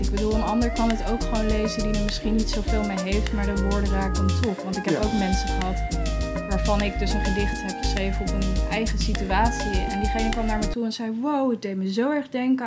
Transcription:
Already playing: sub bass G#1, fm electric piano C4 D#4 G4 A#4
0.02 kick, high conga, shaker
0.17 open hi-hat, low woodblock, shaker
0.30 sub bass D#1, fm electric piano D4 F4 G4 A#4, flute D#5, kick, open hi-hat, shaker
0.46 high conga, shaker
0.61 flute F5, kick, shaker
0.74 sub bass D#1, fm electric piano D4 F4 G4 A#4, open hi-hat, shaker
0.90 flute G5, finger snap, open hi-hat, high conga, shaker
1.06 shaker
1.18 sub bass D#1, fm electric piano D4 F4 G4 A#4, flute D#5, low conga, shaker
1.35 open hi-hat, high conga, shaker
1.48 fm electric piano D4 F4 G4 A#4, kick, open hi-hat, shaker
1.65 low conga, low woodblock, shaker
1.77 sub bass D#1, fm electric piano D3 F4 G4 A#4, shaker
1.93 open hi-hat, high conga, low conga, shaker
2.09 finger snap, open hi-hat, shaker
2.22 sub bass D#1, fm electric piano D4 F4 G4 A#4
2.38 high conga, shaker
2.53 open hi-hat, low woodblock, shaker
2.65 sub bass A#1, fm electric piano D4 F4 G#4 C5, flute F5, kick, open hi-hat, shaker
2.82 high conga, shaker
2.97 flute D5, low woodblock, shaker
3.09 sub bass A#1, fm electric piano D4 F4 G#4 C5, open hi-hat, shaker
3.25 flute A#4, finger snap, open hi-hat, high conga, shaker
3.43 shaker
3.54 sub bass A#1, fm electric piano D4 F4 G#4 C5, low conga, shaker
3.70 open hi-hat, high conga, shaker
3.83 fm electric piano D4 F4 G#4 A#4, kick, open hi-hat, shaker
3.87 flute G#4
4.00 low conga, shaker
4.12 sub bass F2, fm electric piano D4 F4 G#4 C5, shaker
4.28 open hi-hat, high conga, low conga, shaker
4.43 flute F5, finger snap, open hi-hat, shaker
4.57 fm electric piano D4 F4 G#4 C5, low woodblock, shaker
4.72 flute G#5, high conga, shaker
4.88 open hi-hat, low woodblock, shaker
5.01 sub bass G#1, fm electric piano C4 D#4 G4 A#4, flute G5, kick, open hi-hat, crash, shaker
5.18 high conga, shaker
5.32 kick, shaker
5.46 sub bass G#1, fm electric piano C4 D#4 G4 A#4, open hi-hat, shaker
5.62 flute F5, finger snap, open hi-hat, high conga, shaker
5.77 shaker
5.89 sub bass G#1, fm electric piano C4 D#4 G4 A#4, low conga, shaker
5.93 flute D#5
6.06 open hi-hat, high conga, shaker
6.19 fm electric piano C4 D#4 G4 A#4, kick, open hi-hat, shaker
6.35 low conga, low woodblock, shaker
6.50 sub bass G#1, shaker
6.64 open hi-hat, high conga, low conga, shaker
6.77 fm electric piano C4 D#4 G4 A#4, flute F5, finger snap, open hi-hat, shaker
6.95 sub bass G#1
7.06 fm electric piano C4 D#4 G4 A#4, high conga, shaker
7.11 flute G#5
7.25 open hi-hat, low woodblock, shaker
7.36 sub bass G#1, fm electric piano C4 D#4 G4 A#4, kick, open hi-hat, shaker
7.52 high conga, shaker
7.69 flute G5, shaker
7.81 sub bass G#1, fm electric piano C4 D#4 G4 A#4, open hi-hat, shaker
7.97 flute F5, finger snap, open hi-hat, high conga, shaker
8.12 shaker
8.25 sub bass G#1, fm electric piano C4 D#4 G4 A#4, flute D#5, low conga, shaker
8.41 open hi-hat, high conga, shaker
8.54 fm electric piano C4 D#4 G4 A#4, kick, open hi-hat, shaker
8.71 low conga, shaker
8.85 sub bass G#1, shaker
9.00 open hi-hat, high conga, low conga, shaker
9.12 fm electric piano C4 D#4 G4 A#4, flute F5, finger snap, open hi-hat, shaker
9.30 sub bass G#1, low woodblock
9.42 fm electric piano C4 D#4 G4 A#4, flute G#5, kick, high conga, shaker
9.60 open hi-hat, low woodblock, shaker
9.71 sub bass D#1, fm electric piano D4 F4 G4 A#4, flute G5, kick, open hi-hat, shaker
9.87 high conga, shaker
10.03 kick, shaker
10.16 sub bass D#1, fm electric piano D4 F4 G4 A#4, open hi-hat
10.20 shaker
10.32 flute F5, finger snap, open hi-hat, high conga, shaker
10.48 shaker
10.60 sub bass D#1, fm electric piano D4 F4 G4, flute D#5, low conga, shaker
10.64 fm electric piano A#4

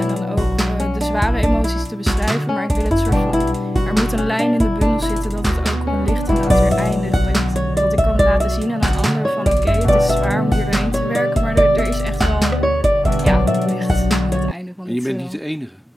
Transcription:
Already playing: 808-style bass B2, harp B2 F#3 D4, nylon-string guitar E4
0.02 closed hi-hat
0.09 closed hi-hat
0.16 closed hi-hat
0.37 808-style bass B1, nylon-string guitar F#4, kick, open hi-hat
0.59 snare, clap, closed hi-hat
0.80 nylon-string guitar C#4, closed hi-hat
1.01 nylon-string guitar D4, closed hi-hat
1.22 808-style bass B1, nylon-string guitar E4, kick, closed hi-hat
1.43 808-style bass B1, nylon-string guitar D4, kick, closed hi-hat
1.64 nylon-string guitar E4, closed hi-hat
1.85 closed hi-hat
2.06 808-style bass B1, nylon-string guitar F#4, kick, snare, clap, closed hi-hat, open hi-hat
2.12 closed hi-hat
2.17 closed hi-hat
2.22 closed hi-hat
2.28 808-style bass D3, snare, clap, closed hi-hat
2.49 nylon-string guitar C#4
2.70 808-style bass B1, nylon-string guitar D4, kick, closed hi-hat
2.75 closed hi-hat
2.80 closed hi-hat
2.86 closed hi-hat
2.91 808-style bass F#2, nylon-string guitar E4, kick, closed hi-hat
2.98 closed hi-hat
3.05 harp B2, closed hi-hat
3.12 808-style bass G1, harp G3, nylon-string guitar D4, kick, closed hi-hat, swell
3.16 harp D4
3.33 nylon-string guitar E4, closed hi-hat
3.40 808-style bass B1, closed hi-hat
3.47 closed hi-hat
3.54 closed hi-hat
3.76 808-style bass G1, nylon-string guitar F#4, kick, open hi-hat
3.97 snare, clap, closed hi-hat
4.18 nylon-string guitar C#4, closed hi-hat
4.39 nylon-string guitar D4, closed hi-hat
4.60 808-style bass G1, nylon-string guitar E4, kick, closed hi-hat
4.81 808-style bass G1, nylon-string guitar D4, kick, closed hi-hat
5.02 nylon-string guitar E4, closed hi-hat
5.09 closed hi-hat
5.16 closed hi-hat
5.23 closed hi-hat
5.31 closed hi-hat
5.38 closed hi-hat
5.44 808-style bass D2, nylon-string guitar F#4, kick, snare, clap, closed hi-hat
5.66 snare, clap, closed hi-hat
5.87 nylon-string guitar C#4
6.08 808-style bass G1, nylon-string guitar D4, kick, closed hi-hat
6.27 808-style bass G1, harp B2 G3, nylon-string guitar E4, kick, closed hi-hat
6.31 harp D4
6.36 closed hi-hat
6.43 harp B2, closed hi-hat
6.50 808-style bass B1, analog synth pad D3 B3 F#4 D5, harp F#3, nylon-string guitar D5, kick, closed hi-hat, crash, impact
6.54 harp D4
6.71 808-style bass B2, nylon-string guitar E5, closed hi-hat
6.78 closed hi-hat
6.85 closed hi-hat
6.92 closed hi-hat
7.13 808-style bass B1, nylon-string guitar F#5, kick, open hi-hat
7.35 snare, clap, closed hi-hat
7.56 nylon-string guitar C#5, closed hi-hat
7.77 nylon-string guitar D5, closed hi-hat
7.98 808-style bass B1, nylon-string guitar E5, kick, closed hi-hat
8.19 808-style bass B1, nylon-string guitar D5, kick, closed hi-hat
8.40 nylon-string guitar E5, closed hi-hat
8.62 closed hi-hat
8.83 808-style bass B1, nylon-string guitar F#5, kick, snare, clap, closed hi-hat, open hi-hat
8.88 closed hi-hat
8.93 closed hi-hat
8.99 closed hi-hat
9.04 808-style bass D3, snare, clap, closed hi-hat
9.25 nylon-string guitar C#5
9.46 808-style bass B1, nylon-string guitar D5, kick, closed hi-hat
9.51 closed hi-hat
9.57 closed hi-hat
9.62 closed hi-hat
9.67 808-style bass F#2, nylon-string guitar E5, kick, closed hi-hat
9.74 closed hi-hat
9.81 harp B2, closed hi-hat
9.88 808-style bass G1, harp G3, analog synth pad G4, nylon-string guitar D5, kick, closed hi-hat
9.92 harp D4
10.09 nylon-string guitar E5, closed hi-hat
10.16 808-style bass B1, closed hi-hat
10.24 closed hi-hat
10.31 closed hi-hat
10.52 808-style bass G1, nylon-string guitar F#5, kick, open hi-hat
10.73 snare, clap, closed hi-hat
10.94 nylon-string guitar C#5, closed hi-hat
11.15 nylon-string guitar D5, closed hi-hat
11.36 808-style bass G1, nylon-string guitar E5, kick, closed hi-hat
11.57 808-style bass G1, nylon-string guitar D5, kick, closed hi-hat
11.78 nylon-string guitar E5, closed hi-hat
11.85 closed hi-hat
11.92 closed hi-hat
11.99 closed hi-hat
12.06 closed hi-hat
12.14 closed hi-hat
12.20 808-style bass D2, nylon-string guitar F#5, kick, snare, clap, closed hi-hat
12.42 snare, clap, closed hi-hat
12.52 cross-stick
12.63 nylon-string guitar C#5
12.84 808-style bass G1, nylon-string guitar D5, kick, closed hi-hat
13.03 808-style bass G1, harp B2 G3, nylon-string guitar E5, kick, closed hi-hat
13.07 harp D4
13.12 closed hi-hat
13.19 harp B2, closed hi-hat
13.26 808-style bass B1, harp F#3, analog synth pad F#4, nylon-string guitar D5, kick, closed hi-hat
13.30 harp D4
13.47 808-style bass B2, nylon-string guitar E5, closed hi-hat
13.54 closed hi-hat
13.62 closed hi-hat
13.69 closed hi-hat
13.90 808-style bass B1, nylon-string guitar F#5, kick, open hi-hat
14.11 snare, clap, closed hi-hat
14.32 nylon-string guitar C#5, closed hi-hat

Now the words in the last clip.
En dan ook eh, de zware emoties te beschrijven. Maar ik wil het soort van. Er moet een lijn in de bundel zitten dat het ook op een lichte noot weer eindigt. Dat, dat ik kan laten zien aan een ander van oké, het is zwaar om hier doorheen te werken. Maar er, er is echt wel ja, licht aan het einde van En je het bent niet de enige.